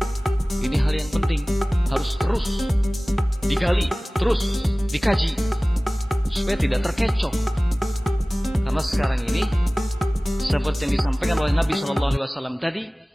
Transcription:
Already playing: fm bass G1
0.01 nylon-string guitar A#3, cross-stick, open hi-hat, shaker
0.15 closed hi-hat, shaker
0.25 nylon-string guitar G4, kick, cross-stick, shaker
0.40 fm bass D1, shaker
0.50 nylon-string guitar G3, open hi-hat, shaker
0.64 nylon-string guitar C4, closed hi-hat, shaker
0.74 fm bass G1, nylon-string guitar G3, kick, shaker
0.88 nylon-string guitar G3, shaker
0.99 open hi-hat, shaker
1.13 fm bass G1, nylon-string guitar G3, closed hi-hat, shaker
1.23 kick, cross-stick, shaker
1.37 closed hi-hat, shaker
1.47 fm bass G1, nylon-string guitar G3, open hi-hat, shaker
1.61 cross-stick, closed hi-hat, shaker
1.72 nylon-string guitar F3, kick, shaker
1.86 fm bass G1, closed hi-hat, shaker
1.96 nylon-string guitar A#3, cross-stick, open hi-hat, shaker
2.10 closed hi-hat, shaker
2.21 nylon-string guitar G4, kick, cross-stick, shaker
2.35 fm bass D1, shaker
2.45 nylon-string guitar G3, open hi-hat, shaker
2.59 nylon-string guitar C4, closed hi-hat, shaker
2.69 fm bass G1, nylon-string guitar G3, kick, shaker
2.83 nylon-string guitar G3, closed hi-hat, shaker
2.94 open hi-hat, shaker
3.08 fm bass G1, nylon-string guitar G3, closed hi-hat, shaker
3.18 kick, cross-stick, shaker
3.32 closed hi-hat, shaker
3.43 fm bass G1, nylon-string guitar G3, open hi-hat, shaker
3.57 cross-stick, closed hi-hat, shaker
3.67 nylon-string guitar F3, kick, shaker
3.81 fm bass D2, closed hi-hat, shaker
3.91 nylon-string guitar A#3, cross-stick, open hi-hat, shaker
4.05 closed hi-hat, shaker
4.16 nylon-string guitar G4, kick, cross-stick, shaker
4.30 fm bass G1, shaker
4.40 nylon-string guitar G3, open hi-hat, shaker
4.54 nylon-string guitar C4, closed hi-hat, shaker
4.65 fm bass A1, nylon-string guitar G3, kick, shaker
4.79 nylon-string guitar G3, shaker
4.89 open hi-hat, shaker
5.03 fm bass A1, nylon-string guitar G3, closed hi-hat, shaker
5.13 kick, cross-stick, shaker
5.27 closed hi-hat, shaker
5.38 fm bass A1, nylon-string guitar A3, open hi-hat, shaker
5.52 cross-stick, closed hi-hat, shaker
5.62 nylon-string guitar F3, kick, shaker
5.76 fm bass A1, closed hi-hat, shaker
5.87 nylon-string guitar A3, cross-stick, open hi-hat, shaker
6.01 closed hi-hat, shaker
6.11 nylon-string guitar G4, kick, cross-stick, shaker
6.25 fm bass D#1, shaker
6.35 nylon-string guitar G3, open hi-hat, shaker
6.49 nylon-string guitar C4, closed hi-hat, shaker
6.60 fm bass A1, nylon-string guitar G3, kick, shaker
6.74 nylon-string guitar G3, shaker
6.84 open hi-hat, shaker
6.98 fm bass A1, nylon-string guitar G3, closed hi-hat, shaker
7.09 kick, cross-stick, shaker
7.23 closed hi-hat, shaker
7.33 fm bass A1, nylon-string guitar A3, open hi-hat, shaker
7.47 cross-stick, closed hi-hat, shaker
7.57 nylon-string guitar F3, kick, shaker
7.71 fm bass A1, closed hi-hat, shaker
7.82 nylon-string guitar A3, cross-stick, open hi-hat, shaker
7.96 closed hi-hat, shaker
8.06 nylon-string guitar G4, kick, cross-stick, shaker
8.20 fm bass D#1, shaker
8.31 nylon-string guitar G3, open hi-hat, shaker
8.44 nylon-string guitar C4, closed hi-hat, shaker
8.55 fm bass A1, nylon-string guitar G3, kick, shaker
8.69 nylon-string guitar G3, shaker
8.79 open hi-hat, shaker
8.93 fm bass A1, nylon-string guitar G3, closed hi-hat, shaker
9.04 kick, cross-stick, shaker
9.18 closed hi-hat, shaker
9.28 fm bass A1, nylon-string guitar A3, open hi-hat, shaker
9.42 cross-stick, closed hi-hat, shaker
9.52 nylon-string guitar F3, kick, shaker
9.66 fm bass A1, closed hi-hat, shaker
9.77 nylon-string guitar A3, cross-stick, open hi-hat, shaker
9.91 closed hi-hat, shaker
10.01 nylon-string guitar G4, kick, cross-stick, shaker
10.15 fm bass D#1, shaker
10.25 nylon-string guitar G3, open hi-hat, shaker
10.39 nylon-string guitar C4, closed hi-hat, shaker
10.50 fm bass A1, nylon-string guitar G3, kick, shaker
10.64 nylon-string guitar G3, closed hi-hat, shaker
10.75 open hi-hat, shaker
10.88 fm bass A1, nylon-string guitar G3, closed hi-hat, shaker
10.99 kick, cross-stick, shaker
11.13 closed hi-hat, shaker
11.23 fm bass A1, nylon-string guitar A3, open hi-hat, shaker
11.37 cross-stick, closed hi-hat, shaker
11.47 nylon-string guitar F3, kick, shaker
11.62 fm bass A1, closed hi-hat, shaker
11.72 nylon-string guitar G3, cross-stick, open hi-hat, shaker
11.86 nylon-string guitar G3, closed hi-hat, shaker
11.96 nylon-string guitar C4, kick, cross-stick, shaker
12.10 fm bass A1, closed hi-hat, high tom, shaker

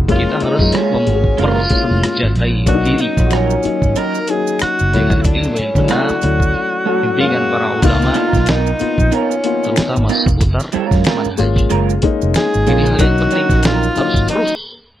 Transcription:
Already playing: upright piano A#3 F4 F#4 G#4 A#4
0.08 fingered electric bass F#1, upright piano G#3 A#3 C#4 E4, tenor saxophone F4, kick, closed hi-hat
0.16 upright piano F4
0.29 cross-stick
0.40 tenor saxophone D#4, muted fingered electric bass stroke, closed hi-hat
0.59 fingered electric bass F#2, upright piano G#3 A#3 C#4 F4, kick, cross-stick
0.72 clean electric guitar G#3 C#4 F4 A#4, tenor saxophone C#4, cross-stick, closed hi-hat
0.94 muted fingered electric bass stroke
1.05 fingered electric bass G#1, upright piano G#3 A#3 C#4 F#4, closed hi-hat
1.13 upright piano G#4
1.24 kick
1.38 fingered electric bass F#1, clean electric guitar G#3 C#4 F4 A#4, tenor saxophone F4, closed hi-hat
1.70 upright piano G#3 A#3 C#4 E4, kick, closed hi-hat
1.78 upright piano F4
1.91 fingered electric bass F1
2.03 cross-stick, closed hi-hat
2.23 fingered electric bass G#1
2.35 fingered electric bass A#1, closed hi-hat
2.66 fingered electric bass B1, upright piano F#3 A#3 C#4 D4, tenor saxophone F#4, kick, closed hi-hat, maracas
2.74 upright piano D#4
2.85 cross-stick, maracas
2.98 tenor saxophone D#4, closed hi-hat, maracas
3.17 fingered electric bass A#1, upright piano F#3 A#3 C#4 F4, kick, cross-stick, maracas
3.26 upright piano F#4
3.31 clean electric guitar F#3 C#4 D#4 A#4, tenor saxophone C#4, finger snap, cross-stick, closed hi-hat, maracas
3.50 maracas
3.63 upright piano F#3 A#3 C#4 D#4, muted fingered electric bass stroke, closed hi-hat, maracas
3.82 fingered electric bass G#1, kick, maracas
3.96 clean electric guitar F#3 C#4 D#4 A#4, tenor saxophone A#4, closed hi-hat, maracas
4.15 maracas
4.27 upright piano F#3 A#3 C#4 D#4, tenor saxophone G#4, closed hi-hat, maracas
4.47 maracas
4.59 tenor saxophone F#4, finger snap, muted fingered electric bass stroke, cross-stick, closed hi-hat, maracas
4.79 fingered electric bass F#1, maracas
4.93 fingered electric bass D2, upright piano F#3 A3 E4 C#5, closed hi-hat
5.10 kick, maracas
5.21 tenor saxophone E4, kick, closed hi-hat, maracas
5.26 tenor saxophone D4
5.43 cross-stick, maracas
5.56 tenor saxophone C#4, muted fingered electric bass stroke, closed hi-hat, maracas
5.75 fingered electric bass D3, upright piano F#3 A3 C#4 D4, kick, cross-stick, maracas
5.84 upright piano E4
5.88 clean electric guitar A3 C#4 F#4 A4, tenor saxophone F#4, finger snap, cross-stick, closed hi-hat, maracas
6.09 muted fingered electric bass stroke, cross-stick, maracas
6.21 fingered electric bass D2, upright piano F#3 A3 C#4 E4, closed hi-hat, maracas
6.40 kick, maracas
6.85 upright piano F#3 A3 C#4 F#4, clean electric guitar A3 C#4 F#4 A4
7.18 upright piano F#2 G#3 A#3 C#4 F5, tenor saxophone F#4
7.82 fingered electric bass C#2, upright piano A#3 B3 D#4 F4, tenor saxophone F4, kick, closed hi-hat, crash, maracas
8.02 snare, maracas
8.14 clean electric guitar A#3 D4 E4 A4, closed hi-hat, maracas
8.27 clean electric guitar B3 D#4 F4 A#4
8.33 fingered electric bass B1, kick, snare, maracas
8.46 clean electric guitar B3 D#4 F4 A#4, tenor saxophone D#4, finger snap, snare, closed hi-hat, maracas
8.67 maracas
8.79 upright piano A#3 B3 D#4 F4, muted fingered electric bass stroke, closed hi-hat, maracas
8.98 fingered electric bass A#1, kick, maracas
9.12 clean electric guitar B3 D#4 F4 A#4, tenor saxophone C#4, closed hi-hat, maracas
9.31 maracas
9.44 upright piano A#3 B3 D#4 F4, closed hi-hat
9.63 maracas
9.76 finger snap, muted fingered electric bass stroke, snare, closed hi-hat, maracas
9.96 fingered electric bass G#1, maracas
10.09 clean electric guitar B3 D#4 F4 A#4, closed hi-hat, maracas
10.26 fingered electric bass F1, kick, maracas
10.41 fingered electric bass F#1, kick, closed hi-hat, maracas
10.60 snare, maracas
10.72 clean electric guitar G3 C4 E4 A4, muted fingered electric bass stroke, closed hi-hat, maracas
10.85 clean electric guitar G#3 C#4 F4 A#4
10.91 fingered electric bass F#2, kick, snare, maracas
11.04 clean electric guitar G#3 C#4 F4 A#4, finger snap, snare, closed hi-hat, maracas
11.24 muted fingered electric bass stroke, maracas
11.37 fingered electric bass G#1, upright piano G#3 A#3 C#4 F4, closed hi-hat, maracas
11.56 kick, maracas
11.70 fingered electric bass F#1, clean electric guitar G#3 C#4 F4 A#4, closed hi-hat, maracas
11.89 maracas
12.02 upright piano G#3 A#3 C#4 D#4, kick, closed hi-hat
12.21 fingered electric bass F1, maracas
12.34 tenor saxophone G#4, finger snap, snare, closed hi-hat, maracas
12.54 fingered electric bass G#1, maracas
12.67 fingered electric bass A#1, upright piano G#3 A#3 C#4 F4, clean electric guitar G#3 C#4 F4 A#4, closed hi-hat, maracas
12.86 maracas
12.99 fingered electric bass B1, upright piano F#3 A#3 C#4 D#4, tenor saxophone F#4, kick, closed hi-hat, maracas
13.18 snare, maracas
13.31 clean electric guitar F#3 C#4 D#4 A#4, closed hi-hat, maracas
13.50 fingered electric bass A#1, kick, snare, maracas
13.63 clean electric guitar F#3 C#4 D#4 A#4, tenor saxophone F4, finger snap, snare, closed hi-hat, maracas
13.83 maracas
13.95 upright piano F#3 A#3 C#4 D#4, muted fingered electric bass stroke, closed hi-hat, maracas
14.14 fingered electric bass G#1, kick, maracas
14.28 tenor saxophone D#4, closed hi-hat, maracas
14.47 maracas

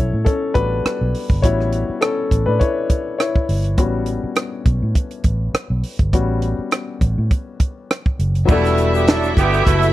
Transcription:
Already playing: fingered electric bass B1, grand piano G3 B3 C#4 E4 F#4 A4 C#5
0.14 fingered electric bass A2
0.25 grand piano C#4 A4, kick, closed hi-hat
0.54 fingered electric bass A1, grand piano G3 B3 C#4 D4 F#4 B4, kick, closed hi-hat
0.85 muted fingered electric bass stroke, cross-stick, closed hi-hat
1.01 fingered electric bass B1
1.15 open hi-hat
1.30 fingered electric bass G1, kick
1.42 fingered electric bass A1, grand piano G3 B3 C#4 E4 F#4 C#5, kick, closed hi-hat
1.61 cross-stick
1.73 closed hi-hat
1.89 muted fingered electric bass stroke
2.01 grand piano C#4 A4, cross-stick, closed hi-hat
2.31 fingered electric bass A1, kick, closed hi-hat
2.46 fingered electric bass A2, grand piano D4 B4
2.60 grand piano E4 C#5, kick, closed hi-hat
2.90 kick, closed hi-hat
3.18 grand piano E4 C#5, cross-stick, closed hi-hat
3.36 kick
3.49 fingered electric bass G1, open hi-hat
3.64 closed hi-hat
3.78 fingered electric bass A1, grand piano G3 B3 C#4 F#4, kick, closed hi-hat
4.06 closed hi-hat
4.24 muted fingered electric bass stroke
4.36 cross-stick, closed hi-hat
4.66 fingered electric bass B1, kick, closed hi-hat
4.82 fingered electric bass A2
4.95 kick, closed hi-hat
5.11 closed hi-hat
5.24 fingered electric bass A1, kick, closed hi-hat
5.54 muted fingered electric bass stroke, cross-stick, closed hi-hat
5.70 fingered electric bass B1
5.84 open hi-hat
5.99 fingered electric bass G1, kick, closed hi-hat
6.13 fingered electric bass A1, grand piano G3 B3 C#4 F#4, kick, closed hi-hat
6.42 closed hi-hat
6.59 muted fingered electric bass stroke
6.71 cross-stick, closed hi-hat
7.01 fingered electric bass A1, kick, closed hi-hat
7.18 fingered electric bass A2
7.31 kick, closed hi-hat
7.60 kick, closed hi-hat
7.91 cross-stick, closed hi-hat
8.06 kick
8.19 fingered electric bass F#1, closed hi-hat
8.35 closed hi-hat
8.45 fingered electric bass E1, horn section B2 A3 E4, grand piano F#3 B3 D4, string section E4 E5, french horn section F#4, kick, crash, shaker
8.50 french horn section D3 G3 A3, grand piano G3 F#4 A4
8.65 snare, shaker
8.78 closed hi-hat, shaker
8.94 horn section D3 B3 G4, shaker
9.08 horn section F#3 D4 A4, snare, closed hi-hat, shaker
9.23 shaker
9.37 fingered electric bass G1, horn section D3 B3 G4, kick, closed hi-hat, shaker
9.54 shaker
9.66 fingered electric bass F#1, horn section B2 A3 E4, kick, closed hi-hat, shaker
9.82 closed hi-hat, shaker

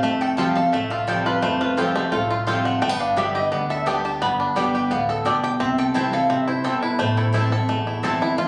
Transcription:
Already playing: five-string banjo F4
0.03 upright bass F1, steel-string acoustic guitar F2, five-string banjo A3, resonator guitar played with a steel bar E5
0.21 five-string banjo A4, resonator guitar played with a steel bar G5
0.37 steel-string acoustic guitar F3 G3 C4 G4, mandolin A3 F4 C5 G5, five-string banjo F4, resonator guitar played with a steel bar A5
0.55 steel-string acoustic guitar C4 G4, five-string banjo A4, resonator guitar played with a steel bar F5
0.72 upright bass C2, steel-string acoustic guitar A2, five-string banjo A3, resonator guitar played with a steel bar E5
0.90 five-string banjo F4, resonator guitar played with a steel bar F5
1.07 steel-string acoustic guitar F3 G3 C4 G4, mandolin A3 F4 C5 G5, five-string banjo A4, resonator guitar played with a steel bar D5
1.26 five-string banjo F4, resonator guitar played with a steel bar B4
1.42 upright bass F1, steel-string acoustic guitar F2, five-string banjo A3, resonator guitar played with a steel bar C5
1.61 five-string banjo F4, resonator guitar played with a steel bar B4
1.77 steel-string acoustic guitar F3 G3 C4 G4, mandolin A3 F4 C5 G5, five-string banjo F4, resonator guitar played with a steel bar A4
1.95 five-string banjo A3, resonator guitar played with a steel bar G4
2.12 upright bass C2, steel-string acoustic guitar A2, five-string banjo F4, resonator guitar played with a steel bar A4
2.30 five-string banjo F4, resonator guitar played with a steel bar F4
2.47 steel-string acoustic guitar F3 G3 C4 G4, mandolin A3 F4 C5 G5, five-string banjo F4
2.65 five-string banjo A3, resonator guitar played with a steel bar F#5
2.82 upright bass G1, steel-string acoustic guitar G2, five-string banjo A3, resonator guitar played with a steel bar G5
2.89 five-string banjo B3
2.99 five-string banjo D4, resonator guitar played with a steel bar F5
3.16 steel-string acoustic guitar D3 G3 B3 G4, five-string banjo G3, mandolin B3 G4 D5 G5, resonator guitar played with a steel bar E5
3.35 five-string banjo G4, resonator guitar played with a steel bar D#5
3.52 upright bass D2, steel-string acoustic guitar D3, five-string banjo B3, resonator guitar played with a steel bar D5
3.70 five-string banjo A4, resonator guitar played with a steel bar E5
3.86 steel-string acoustic guitar D3 G3 B3 G4, mandolin B3 G4 D5 G5, five-string banjo D4, resonator guitar played with a steel bar G5
4.05 five-string banjo G4, resonator guitar played with a steel bar A5
4.21 upright bass G1, steel-string acoustic guitar G2, five-string banjo B3, resonator guitar played with a steel bar B5
4.40 five-string banjo D4
4.56 steel-string acoustic guitar D3 G3 B3 G4, five-string banjo G3, mandolin B3 G4 D5 G5
4.75 five-string banjo G4, resonator guitar played with a steel bar G5
4.91 upright bass D2, steel-string acoustic guitar A2, five-string banjo B3, resonator guitar played with a steel bar F5
5.09 five-string banjo A4, resonator guitar played with a steel bar A4
5.25 steel-string acoustic guitar B2, mandolin B3 G4 D5 G5, five-string banjo D4, resonator guitar played with a steel bar D5
5.43 five-string banjo G4, resonator guitar played with a steel bar G5
5.60 upright bass C2, steel-string acoustic guitar C3, five-string banjo C4, resonator guitar played with a steel bar E5
5.78 five-string banjo A4, resonator guitar played with a steel bar G5
5.94 steel-string acoustic guitar E3 G3 C4 E4, mandolin C4 E4 C5 G5, five-string banjo E4, resonator guitar played with a steel bar A5
6.12 steel-string acoustic guitar C4 E4, five-string banjo A4, resonator guitar played with a steel bar F5
6.29 upright bass G1, steel-string acoustic guitar C3, five-string banjo C4, resonator guitar played with a steel bar E5
6.48 five-string banjo E4, resonator guitar played with a steel bar C5
6.64 steel-string acoustic guitar B2, mandolin C4 E4 C5 G5, resonator guitar played with a steel bar A4, five-string banjo A4
6.83 five-string banjo E4, resonator guitar played with a steel bar B4
6.99 upright bass A1, steel-string acoustic guitar A2, five-string banjo A3, resonator guitar played with a steel bar C5
7.17 resonator guitar played with a steel bar E4, five-string banjo A4
7.33 steel-string acoustic guitar E3 A3 C4 E4, mandolin C4 E4 C5 A5, five-string banjo E4
7.51 steel-string acoustic guitar C4 E4, five-string banjo A4
7.68 upright bass A1, steel-string acoustic guitar E2, five-string banjo A3
7.87 five-string banjo E4
8.03 upright bass G1, steel-string acoustic guitar E3 A3 C4 E4, mandolin C4 E4 C5 A5, five-string banjo A4
8.22 five-string banjo E4
8.38 upright bass F1, steel-string acoustic guitar F2, five-string banjo F4

